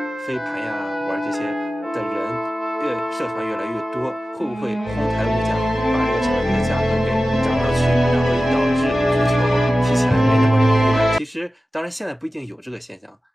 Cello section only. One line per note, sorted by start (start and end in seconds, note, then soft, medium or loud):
4.38 4.83 G#3 medium
4.86 5.77 A3 medium
5.76 6.21 C4 medium
6.23 6.45 B3 medium
6.46 6.67 G3 medium
6.68 7.33 A3 medium
7.36 7.57 C4 medium
7.57 8.44 B3 medium
8.43 8.84 C4 medium
8.85 9.69 D4 medium
9.70 10.11 B3 medium
10.11 10.92 C4 medium
10.94 11.19 E4 medium